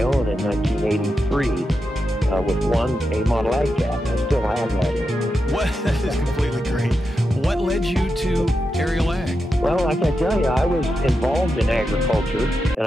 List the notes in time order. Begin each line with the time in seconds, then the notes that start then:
Already playing: C3 D#3 G#3 D#4 F4
0.00 closed hi-hat
0.12 G#1 D#4, kick, closed hi-hat
0.39 G#2, closed hi-hat
0.52 G#1, closed hi-hat
0.65 G#1 F4, kick, snare, closed hi-hat
0.78 closed hi-hat
0.84 G#4
0.91 G#2 G4, closed hi-hat
1.04 closed hi-hat
1.17 G#1, kick, closed hi-hat
1.31 snare
1.43 G#1, closed hi-hat
1.57 closed hi-hat
1.70 G#1 C5, kick, snare, closed hi-hat
1.82 closed hi-hat
1.96 G#1, closed hi-hat
2.08 closed hi-hat
2.22 G#1 G#4, kick, closed hi-hat
2.48 G#1, closed hi-hat
2.61 G#1, closed hi-hat
2.74 D#2 C5, kick, snare, closed hi-hat
2.87 closed hi-hat
3.00 D#2 A#4, closed hi-hat
3.13 closed hi-hat
3.26 A#1 D3 G#3 A#3 F4 G#4, kick, closed hi-hat
3.52 A#1, closed hi-hat
3.65 closed hi-hat
3.78 A#1 D5, kick, snare, closed hi-hat
3.92 closed hi-hat
4.04 A#1 C5, closed hi-hat
4.17 closed hi-hat
4.31 A#1 A#4, kick, closed hi-hat
4.56 A#2, closed hi-hat
4.70 A#1, closed hi-hat
4.82 A#1 A#4, kick, snare, closed hi-hat
4.96 closed hi-hat
5.08 A#2 G#4, closed hi-hat
5.21 closed hi-hat
5.35 A#1 G4 A#4, kick, closed hi-hat
5.48 snare, closed hi-hat
5.60 A#1, closed hi-hat
5.73 closed hi-hat
5.87 A#1 G#4, kick, snare, closed hi-hat
6.00 closed hi-hat
6.13 A#1 A#4, closed hi-hat
6.26 closed hi-hat
6.39 A#2, kick, closed hi-hat
6.52 closed hi-hat
6.65 A#1, closed hi-hat
6.78 A#2, closed hi-hat
6.91 A#1, kick, snare, closed hi-hat
7.05 closed hi-hat
7.17 A#2, closed hi-hat, high tom
7.31 closed hi-hat, mid tom
7.44 F1 C3 F3 A3 F4 F5, kick, closed hi-hat, riser
7.70 F1, closed hi-hat
7.83 closed hi-hat
7.96 F1 A4 A5, kick, snare, closed hi-hat
8.09 closed hi-hat
8.21 F1, closed hi-hat
8.35 closed hi-hat
8.48 F1 G4 G5, kick, closed hi-hat
8.74 F2 F4 F5, closed hi-hat
8.87 F1, closed hi-hat
9.00 F1, kick, snare, closed hi-hat
9.13 closed hi-hat
9.26 F2, closed hi-hat
9.40 closed hi-hat
9.52 F1 F4 F5, kick, closed hi-hat
9.78 F1, closed hi-hat
9.91 closed hi-hat
10.04 F1 A4 A5, kick, snare, closed hi-hat
10.18 closed hi-hat
10.30 F1, closed hi-hat
10.43 closed hi-hat
10.57 F1 G4 G5, kick, closed hi-hat
10.83 F1 F4 F5, closed hi-hat
10.96 F1, closed hi-hat
11.09 C2, kick, snare, closed hi-hat
11.22 closed hi-hat
11.35 C2, closed hi-hat
11.48 closed hi-hat
11.61 D#1 G3 A#3 D#4 C5 C6, kick, closed hi-hat
11.87 D#1, closed hi-hat
12.01 closed hi-hat
12.13 D#1 A#4 A#5, kick, snare, closed hi-hat
12.26 closed hi-hat
12.39 D#1, closed hi-hat
12.52 closed hi-hat
12.65 D#1 C5 C6, kick, closed hi-hat